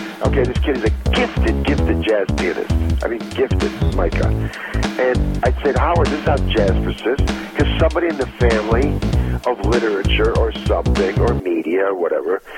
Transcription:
0.25 A1, kick, closed hi-hat
0.45 closed hi-hat
0.55 kick, closed hi-hat
0.75 snare
0.86 B1, kick, closed hi-hat
1.06 B1, kick, closed hi-hat
1.16 snare, clap, closed hi-hat
1.37 B1, kick
1.48 C#2, closed hi-hat
1.67 D2, snare, closed hi-hat
1.78 E2, kick, closed hi-hat
2.09 closed hi-hat
2.29 D2, kick, closed hi-hat
2.39 snare, clap, closed hi-hat
2.70 E2, kick, closed hi-hat
2.90 kick, closed hi-hat
3.01 closed hi-hat
3.20 snare
3.31 F#2, closed hi-hat
3.51 F#2, kick, closed hi-hat
3.61 snare, clap, closed hi-hat
3.82 E2, kick
3.92 F#1, closed hi-hat
4.12 G1, snare, closed hi-hat
4.23 A1, kick, closed hi-hat
4.53 closed hi-hat
4.74 A1, closed hi-hat
4.84 snare, clap, closed hi-hat
5.15 G1, kick, closed hi-hat
5.35 closed hi-hat
5.46 kick, closed hi-hat
5.65 snare
5.76 A1, kick, closed hi-hat
5.96 A1, kick, closed hi-hat
6.06 snare, clap, closed hi-hat
6.27 A1, kick
6.37 F#1, closed hi-hat
6.57 G1, snare, closed hi-hat
6.68 A1, kick, closed hi-hat
6.98 closed hi-hat
7.19 F#1, kick, closed hi-hat
7.28 snare, clap, closed hi-hat
7.60 A1, kick, closed hi-hat
7.80 kick, closed hi-hat
7.91 closed hi-hat
8.10 snare
8.21 B1, closed hi-hat
8.41 B1, kick, closed hi-hat
8.51 snare, clap, closed hi-hat
8.72 A1, kick
8.82 G1, closed hi-hat
9.02 A1, snare, closed hi-hat
9.13 B1, kick, closed hi-hat
9.44 closed hi-hat
9.63 B1, closed hi-hat
9.73 snare, clap, closed hi-hat
10.05 A1, kick, closed hi-hat
10.25 closed hi-hat
10.35 kick, closed hi-hat
10.55 snare
10.66 B1, kick, closed hi-hat
10.86 B1, kick, closed hi-hat
10.96 snare, clap, closed hi-hat
11.17 B1, kick
11.28 C#2, closed hi-hat

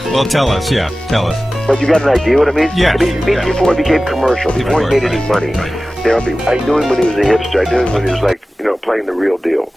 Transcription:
Already playing: A#1
0.04 A#3 C#4 F4 A4 C5, high conga
0.24 A#3 C#4 F4 C5, high bongo, high conga, short guiro
0.45 D#2 A#3 C#4 F4 F#4 A#4 C5, low conga, short guiro
0.66 A#4, muted steel-string acoustic guitar stroke, high bongo, high conga, low conga, long guiro
0.89 F#4, high conga
1.08 A1 D#3 A#3 D#4 F#4, high bongo, low bongo, high conga, short guiro
1.30 E5, short guiro
1.52 E3 A3 C#4 E4 C#5, high bongo, high conga, long guiro
1.73 A3 C#4 E4 A4, high bongo, high conga
1.94 E3 A3 C#4 E4, high bongo, high conga, short guiro
2.15 D#2 A3 C#4 E4 A#4 D#5, high bongo, high conga, short guiro
2.36 muted steel-string acoustic guitar stroke, high bongo, high conga, long guiro
2.58 F#4 F#5, high bongo, high conga
2.79 A#1 D#3 A#3 D#4 F#4, high bongo, low bongo, high conga, short guiro
3.00 C4 C5, short guiro
3.21 F3 A#3 C#4 F4 C5, high bongo, high conga, long guiro
3.42 A#3 C#4 F4 A#4 C5 C#5, high conga
3.64 A#3 C#4 F4 C5, high bongo, high conga, short guiro
3.85 D#2 A#3 C#4 F4 F#4 C5, low conga, short guiro
4.06 A#4, muted steel-string acoustic guitar stroke, high bongo, high conga, long guiro
4.28 F#4, high conga
4.48 A1 D#3 A#3 D#4 F#4 D#5, high bongo, low bongo, high conga, short guiro
4.70 E5, short guiro
4.90 E3 A3 C#4 E4, high bongo, high conga, long guiro
5.12 A3 C#4 E4 A4 E5, high bongo, high conga
5.33 E3 A3 C#4 E4, high bongo, high conga, short guiro
5.54 D#2 A3 C#4 E4 A#4 F#5, high bongo, high conga, short guiro
5.75 muted steel-string acoustic guitar stroke, high bongo, high conga, long guiro
5.97 F#4, high conga
6.16 A#1 D#3 A#3 D#4 F#4, high conga, short guiro
6.38 C4, low bongo, short guiro
6.58 F3 A#3 C#4 F4 C5, high bongo, high conga, long guiro
6.80 A#3 C#4 F4 A#4 C5 F5, high conga
7.02 A#3 C#4 F4 C5, high bongo, high conga, short guiro
7.23 D#2 A#3 C#4 F4 F#4 C5 F#5, low conga, short guiro
7.44 A#4, muted steel-string acoustic guitar stroke, high bongo, high conga, long guiro
7.65 F#4 F5, high conga
7.86 A1 D#3 A#3 D#4 F#4, high bongo, low bongo, high conga, short guiro
8.07 E5, short guiro
8.28 E3 E4, high bongo, long guiro

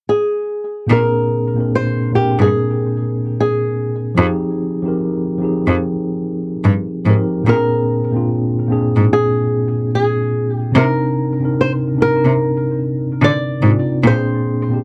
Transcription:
0.09 G#4
0.87 A#2 A#3 C4
0.91 D4 G#4 A#4
1.55 A#2 A#3 C4
1.59 D4 A#4
1.75 C5
2.12 A#2 A#3 C4 G4
2.16 D4 A#4
2.39 G2 G#4
3.40 G#4
4.15 F2 F3 C4 D#4
4.19 G4 G#4
4.82 F3 C4 D#4
4.86 G4 A#4
5.38 F3 C4 D#4
5.43 G4 G#4
5.67 F2
6.65 G2
7.04 G#2 F3 C4 D#4
7.09 G4 A#4
7.44 A#2 A#3 C4
7.48 D4 G#4 A#4
8.11 A#2 A#3 C4
8.15 D4 F4
8.67 A#2 A#3 C4
8.71 D4 G#4
8.96 G#2
9.13 G#4
9.95 G#4
10.52 G4
10.72 C3 C4 D4
10.76 D#4 A#4
11.40 C3 C4 D4
11.44 D#4 A#4
11.61 C5
11.95 C3 C4 D4
11.99 D#4 A#4
12.25 C3
13.22 D3 D5
13.61 G#2 C3 C4 D4
13.65 D#4 F4
14.03 A#2 A#3 C4 D4
14.07 G#4 C5
14.69 A#2 A#3 C4
14.73 D4 G4

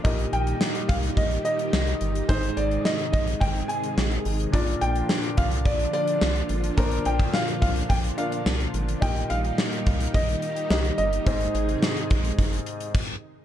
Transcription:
0.04 A#1 A#2 D#3 G3 D#4 G4 A#4 D#5, kick, closed hi-hat
0.19 closed hi-hat
0.33 A#1 G5, closed hi-hat
0.47 closed hi-hat
0.61 snare
0.75 closed hi-hat
0.89 C2 F5, kick, closed hi-hat
1.03 closed hi-hat
1.17 A#1 D#5, kick, closed hi-hat
1.31 closed hi-hat
1.45 D#5, closed hi-hat
1.59 closed hi-hat
1.73 C2, snare
1.87 closed hi-hat
2.01 G1, closed hi-hat
2.15 closed hi-hat
2.28 G#1 G#2 C3 D#3 G#3 D#4 G#4 C5 D#5, kick, closed hi-hat
2.43 closed hi-hat
2.57 G#1 D5, closed hi-hat
2.71 closed hi-hat
2.85 D#5, snare
2.99 closed hi-hat
3.12 A#1 D#5, kick, closed hi-hat
3.27 closed hi-hat
3.40 G#1 G5, kick, closed hi-hat
3.56 closed hi-hat
3.68 G#5, closed hi-hat
3.84 closed hi-hat
3.97 A#1, snare
4.12 closed hi-hat
4.25 G#1, open hi-hat
4.40 closed hi-hat
4.52 A#1 A#2 D3 F3 D4 F4 A#4 D5, kick, closed hi-hat
4.67 closed hi-hat
4.81 A#1 G5, closed hi-hat
4.96 closed hi-hat
5.09 snare
5.23 closed hi-hat
5.37 C2 F5, kick, closed hi-hat
5.51 closed hi-hat
5.65 A#1 D5, kick, closed hi-hat
5.79 closed hi-hat
5.93 D5, closed hi-hat
6.08 closed hi-hat
6.21 C2, snare
6.36 closed hi-hat
6.49 G#1, closed hi-hat
6.64 closed hi-hat
6.77 A#1 A#2 D4 F4 A#4 C5, kick, closed hi-hat
6.86 D5
6.91 closed hi-hat
7.05 A#1 G5, closed hi-hat
7.19 kick, closed hi-hat
7.34 F5, snare
7.48 closed hi-hat
7.62 C2 F5, kick, closed hi-hat
7.76 closed hi-hat
7.89 A#1 G5, kick, closed hi-hat
8.04 closed hi-hat
8.18 D4 F4 A#4 D5 F5, closed hi-hat
8.32 closed hi-hat
8.46 C2, snare
8.60 closed hi-hat
8.74 G#1, closed hi-hat
8.88 closed hi-hat
9.01 A#1 A#2 D#3 G3 D#4 G4 A#4 D#5 G5, kick, closed hi-hat
9.16 closed hi-hat
9.30 A#1 F5, closed hi-hat
9.44 closed hi-hat
9.58 snare
9.73 closed hi-hat
9.86 C2, kick, closed hi-hat
10.00 closed hi-hat
10.14 A#1 D#5, kick, closed hi-hat
10.29 closed hi-hat
10.42 closed hi-hat
10.56 closed hi-hat
10.70 C2 D#4 G4 A#4 D#5, snare
10.85 closed hi-hat
10.98 G1 D#5, closed hi-hat
11.13 closed hi-hat
11.25 G#1 G#2 C3 G#3 D#4 G#4 C5 D#5, kick, closed hi-hat
11.40 closed hi-hat
11.55 G#1, closed hi-hat
11.69 closed hi-hat
11.83 snare
11.97 closed hi-hat
12.11 A#1, kick, closed hi-hat
12.25 closed hi-hat
12.38 G#1, kick, closed hi-hat
12.53 closed hi-hat
12.66 closed hi-hat
12.80 closed hi-hat
12.94 kick, crash

